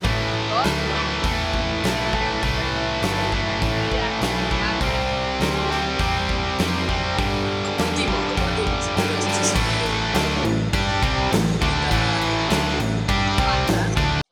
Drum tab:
CC |----------------|----------------|----------------|----------------|
HH |o---o---o---o---|o---o---o---o---|o---o---o---o---|o---o---o---o---|
SD |----o-------o---|----oo------o---|----o-o-----o---|----o-------o-oo|
BD |o-------o-o---o-|o-----o-o-o---o-|o-------o-o---o-|o-----o-o-o-----|

CC |x-x-x-x-x-x-x-x-|x-x-x-x-x-x-x-x-|
HH |----------------|----------------|
SD |----o-------o---|----o-------o---|
BD |o-------o-o---o-|o-------o-o---o-|